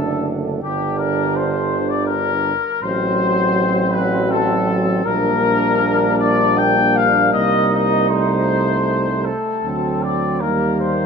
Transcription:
0.00 0.60 F#1 soft
0.00 0.60 D3 soft
0.00 0.63 A3 soft
0.00 0.60 D4 soft
0.00 0.27 A4 soft
0.62 2.53 G1 soft
0.62 2.52 D3 soft
0.62 2.52 G3 soft
0.62 2.52 D4 soft
0.62 0.97 G4 medium
0.97 1.34 A#4 medium
1.36 1.91 C5 medium
1.89 2.08 D5 medium
2.06 2.81 A#4 medium
2.82 5.01 A1 soft
2.82 5.01 F#3 soft
2.82 5.01 C4 soft
2.82 3.93 C5 medium
3.92 4.30 B4 medium
4.30 5.05 A4 medium
5.05 7.30 A#1 soft
5.05 9.31 G3 soft
5.05 8.11 A#3 soft
5.05 7.30 D4 soft
5.05 6.19 A#4 medium
6.18 6.56 D5 medium
6.57 6.96 G5 medium
6.95 7.34 F5 medium
7.32 9.31 C2 soft
7.32 9.31 D#4 soft
7.32 7.71 D#5 medium
7.73 8.10 D#5 medium
8.09 10.13 A3 soft
8.09 9.21 C5 medium
9.24 10.03 A4 soft
9.63 10.43 D2 soft
9.63 10.43 F#3 soft
9.63 10.42 C4 soft
10.03 10.41 D5 soft
10.40 11.05 D#2 soft
10.40 11.05 G3 soft
10.40 11.05 A#3 soft
10.40 10.79 A#4 soft
10.78 11.05 C5 medium

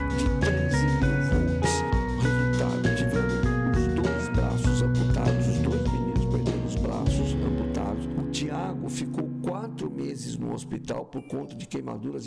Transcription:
0.00 0.30 C#2 medium
0.00 1.91 C#3 medium
0.00 0.11 B3 soft
0.00 0.40 C#4 soft
0.00 1.61 G#4 medium
0.00 0.42 B4 medium
0.10 0.70 B3 medium
0.10 closed hi-hat medium
0.26 kick medium
0.26 closed hi-hat soft
0.41 0.66 E2 medium
0.41 1.01 C#4 medium
0.41 0.73 C#5 medium
0.41 snare loud
0.41 closed hi-hat medium
0.57 closed hi-hat soft
0.71 0.96 C#2 medium
0.71 1.31 B3 medium
0.71 1.03 A#4 medium
0.71 closed hi-hat medium
0.88 closed hi-hat medium
1.01 1.26 C#3 medium
1.01 1.98 C#4 medium
1.01 1.59 B4 medium
1.01 kick medium
1.01 closed hi-hat medium
1.31 1.81 E2 medium
1.31 2.83 B3 medium
1.31 kick medium
1.31 closed hi-hat medium
1.48 closed hi-hat soft
1.62 1.98 G#4 medium
1.62 2.25 A#4 medium
1.62 snare medium
1.62 closed hi-hat medium
1.78 closed hi-hat soft
1.92 2.65 B1 medium
1.92 2.21 B2 medium
1.92 kick medium
1.92 closed hi-hat medium
2.09 closed hi-hat soft
2.22 4.63 B2 medium
2.22 2.80 B4 medium
2.22 closed hi-hat medium
2.38 closed hi-hat soft
2.53 3.11 F#3 medium
2.53 closed hi-hat medium
2.68 closed hi-hat soft
2.84 3.08 A#1 medium
2.84 3.42 A#3 medium
2.84 3.16 C#5 medium
2.84 snare loud
2.84 closed hi-hat medium
3.12 3.38 B1 medium
3.12 3.72 F#3 medium
3.12 3.43 A#4 medium
3.12 closed hi-hat medium
3.29 closed hi-hat medium
3.43 3.75 B2 medium
3.43 4.34 A#3 medium
3.43 3.76 G#4 medium
3.43 kick medium
3.43 closed hi-hat medium
3.74 4.22 D#2 medium
3.74 4.93 F#3 soft
3.74 4.03 F#4 medium
3.74 kick medium
3.74 closed hi-hat medium
3.89 closed hi-hat soft
4.04 4.19 C#4 medium
4.04 4.67 A#4 medium
4.04 snare loud
4.04 closed hi-hat medium
4.19 6.44 D#4 medium
4.34 4.59 A#1 medium
4.34 kick medium
4.34 closed hi-hat medium
4.50 closed hi-hat soft
4.64 5.13 B1 medium
4.64 6.99 B2 medium
4.64 5.28 B4 medium
4.64 kick loud
4.64 closed hi-hat medium
4.94 5.54 F#3 soft
4.94 closed hi-hat medium
5.10 kick medium
5.10 closed hi-hat soft
5.25 5.50 B1 medium
5.25 5.84 A#3 soft
5.25 5.73 C#5 medium
5.25 snare loud
5.25 closed hi-hat medium
5.40 closed hi-hat soft
5.55 5.80 D#2 medium
5.55 6.15 F#3 medium
5.55 closed hi-hat medium
5.71 5.87 B4 medium
5.71 closed hi-hat medium
5.85 6.10 B2 medium
5.85 6.74 A#3 medium
5.85 6.74 A#4 medium
5.85 kick medium
5.85 closed hi-hat medium
6.16 6.64 B1 medium
6.16 7.05 F#3 soft
6.16 kick medium
6.16 closed hi-hat medium
6.31 closed hi-hat soft
6.45 7.12 D#4 medium
6.45 snare loud
6.45 closed hi-hat medium
6.75 7.10 A#3 soft
6.75 kick medium
6.75 closed hi-hat medium
6.92 closed hi-hat soft
7.00 10.96 C#3 medium
7.06 10.96 C#2 medium
7.06 10.99 E3 medium
7.06 10.26 C#5 medium
7.06 kick medium
7.06 ride medium
7.11 11.01 B3 medium
7.15 11.04 C#4 medium
7.19 11.06 G#4 medium

